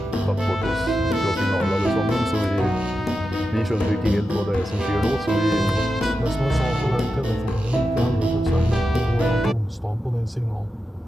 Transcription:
Already playing: B1 E3 G3 B3 E4 G4 B4
0.13 G1 E3 G3 B3 E4, high bongo, low bongo, high conga, short guiro
0.37 A3 A4 C5, high bongo, high conga, short guiro
0.61 A1 E3 A3 C4 E4 B4, high bongo, high conga, long guiro
0.86 E3 E4 C5 E5, high conga
0.99 E2
1.11 A4, high bongo, high conga, short guiro
1.35 A3 C4 E4 A4 B4 C5, short guiro
1.60 A4, muted nylon-string guitar stroke, high bongo, high conga, low conga, long guiro
1.84 E2 E3 A3 C4 E4 G4 E5, high conga, low conga
2.09 E2 E3 A3 C4 E4 A4 C5, high bongo, low bongo, high conga, short guiro
2.34 E4, high conga, short guiro
2.58 B1 B2 F#3 B3 D#4 F#4 F#5, high bongo, high conga, long guiro
2.83 high bongo, high conga
2.95 F#2
3.07 B3 B4 D#5, high bongo, high conga, short guiro
3.31 F#3 B3 D#4 F#4, high bongo, short guiro
3.56 B3 B4 D#5, muted nylon-string guitar stroke, high bongo, high conga, long guiro
3.80 F#2 F#3 B3 D#4 F#4 B4 D#5, high bongo, high conga
4.05 D#2 F#3 B3 D#4 F#4, low bongo, low conga, short guiro
4.29 G3 G4 B4, low bongo, low conga, short guiro
4.54 E2 B2 D3 G3 B3 E4, high bongo, high conga, long guiro
4.79 G3 B3 G4 B4, high conga
4.90 D2
5.03 G3 G4 B4, high bongo, high conga, short guiro
5.15 E2
5.27 D3 E3 G3 B3 E4 C5 E5, high conga, short guiro
5.52 A1, muted nylon-string guitar stroke, high bongo, high conga, low conga, long guiro
5.76 A3 C4 E4 A4 C5, high conga
6.01 A1 E3 A3 C4 E4 B4, high bongo, low bongo, high conga, short guiro
6.25 D#3 D#4 A4 D#5, short guiro
6.50 B1 B2 D#3 A3 B3 D#4 F#4 D#5, high bongo, high conga, long guiro
6.74 F#3 F#4 A4, high conga
6.86 A1
6.99 high bongo, high conga, short guiro
7.11 B1
7.23 D#3 A3 B3 F#4 A4 C5, high bongo, high conga, short guiro
7.47 A1, muted nylon-string guitar stroke, high bongo, high conga, long guiro
7.73 E3 A3 C4 E4 E5, high bongo, high conga
7.97 F#1 E3 A3 C4 E4, high bongo, low bongo, high conga, short guiro
8.21 E3 E4 E5, high bongo, short guiro
8.46 E1 B2 D3 G3 B3 E4, high bongo, high conga, long guiro
8.71 G3 B3 G4 B4, high conga
8.83 D2
8.95 G3 G4 B4, high bongo, high conga, short guiro
9.07 G1
9.19 D3 E3 G3 B3 D4 E4 B4 E5, high conga, short guiro
9.44 A1 A4 D5, muted nylon-string guitar stroke, high bongo, high conga, low conga, long guiro

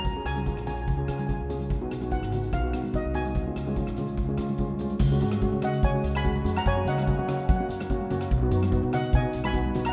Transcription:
Already playing: A#5
0.04 C#2, kick, closed hi-hat
0.16 C#4 F4 G#4
0.25 C#2 G#5, cross-stick, closed hi-hat
0.36 C#4 F4 G#4, closed hi-hat, high conga
0.46 C#4 F4 G#4, kick, closed hi-hat
0.57 A#1, cross-stick
0.66 C#4 F4 G#4 G#5, closed hi-hat, low conga
0.74 G#5, closed hi-hat
0.82 G#5
0.88 C#2 G#5, kick, closed hi-hat
0.97 C#4 F4 G#4 G#5
1.04 C#3 C#4 F4 G#5, cross-stick, closed hi-hat
1.08 G#4 G#5
1.19 G#5, closed hi-hat, high conga
1.27 C#4 F4 G#4 G#5, kick, closed hi-hat
1.34 G#5
1.40 C#2
1.49 C#4 F4 G#4, closed hi-hat, low conga
1.60 closed hi-hat, high conga
1.70 B1, kick, closed hi-hat
1.81 B3 D#4 F#4
1.91 B1, cross-stick, closed hi-hat
2.01 B3 D#4 F#4, closed hi-hat, high conga
2.11 B3 D#4 F4 F#5, kick, closed hi-hat
2.22 G#1, cross-stick
2.32 B3 D#4 F#4, closed hi-hat, low conga
2.43 closed hi-hat
2.53 B1 F5, kick, cross-stick, closed hi-hat
2.63 B3 D#4 F#4
2.73 B2 B3 D#4 F#4, cross-stick, closed hi-hat
2.84 closed hi-hat, high conga
2.94 B3 D#4 F#4 D#5, kick, closed hi-hat
3.05 C2
3.14 B3 D#4 F#4 G#5, closed hi-hat, low conga
3.25 closed hi-hat, high conga
3.35 C#2, kick, closed hi-hat
3.46 G#3 C#4 F4
3.56 C#2, cross-stick, closed hi-hat
3.67 G#3 C#4 F4, closed hi-hat, high conga
3.76 G#3 C#4 F4, kick, closed hi-hat
3.87 A#1, cross-stick
3.96 G#3 C#4 F4, closed hi-hat, high conga, low conga
4.07 closed hi-hat
4.17 C#2, kick, closed hi-hat
4.28 G#3 C#4 F4
4.38 C#3 G#3 C#4 F4, cross-stick, closed hi-hat
4.49 closed hi-hat, high conga
4.58 G#3 C#4 F4, kick, closed hi-hat
4.70 C#2, high conga
4.79 G#3 C#4 F4, closed hi-hat, low conga
4.90 closed hi-hat, high conga
4.99 C#2, kick, crash
5.12 G#3 C#4 F#4
5.21 G#1 G#3 C#4 F#4, closed hi-hat
5.32 cross-stick, closed hi-hat, high conga
5.41 G#3 C#4 F#4, kick, closed hi-hat
5.52 C#3 G#3 C#4 F#4
5.62 G#3 C#4 F#4 D#5 F#5, cross-stick, closed hi-hat, low conga
5.74 closed hi-hat
5.83 C#3 C#5 G#5, kick, closed hi-hat
5.94 G#3 C#4 F#4
6.03 C#2, closed hi-hat
6.15 G#5 B5, cross-stick, closed hi-hat
6.24 G#3 C#4 F#4, kick, closed hi-hat
6.36 high conga
6.44 F2 G#3 C#4 F#4, closed hi-hat
6.57 F#5 A#5, cross-stick, closed hi-hat
6.66 F#2 C#5 G#5, kick, closed hi-hat
6.76 A#3 C#4 F#4
6.85 C#2 A#3 C#4 F#4 D#5 F#5, closed hi-hat
6.95 F#5, cross-stick, closed hi-hat, high conga
7.03 A#3 F#5
7.07 C#4 F#4 F#5, kick, closed hi-hat
7.17 F#3 A#3 C#4 F#4 F#5
7.27 A#3 C#4 F#4 F#5, cross-stick, closed hi-hat, low conga
7.34 F#5
7.40 F#5, closed hi-hat
7.49 F#3 F#5, kick, closed hi-hat
7.56 A#3 C#4 F#5
7.61 F#4
7.69 F#2, closed hi-hat
7.80 cross-stick, closed hi-hat, high conga
7.90 A#3 C#4 F#4, kick, closed hi-hat
8.01 high conga
8.10 F#2 A#3 C#4 F#4, closed hi-hat, low conga
8.21 cross-stick, closed hi-hat
8.31 B1, kick, closed hi-hat
8.42 B3 D#4 F#4
8.51 F#2 B3 D#4 F#4, closed hi-hat
8.63 cross-stick, closed hi-hat, high conga
8.71 B3 D#4 F#4, kick, closed hi-hat
8.82 B2 B3 D#4 F#4
8.91 B3 D#4 F#4 D#5 F#5, cross-stick, closed hi-hat, low conga
9.03 closed hi-hat
9.13 B2 D#5 G#5, kick, closed hi-hat
9.22 B3 D#4 F#4
9.33 B1, closed hi-hat
9.44 G#5 B5, cross-stick, closed hi-hat, high conga
9.53 B3 D#4 F#4, kick, closed hi-hat
9.66 high conga
9.75 B1 B3 D#4 F#4, closed hi-hat, low conga
9.85 F#5 A#5, cross-stick, closed hi-hat

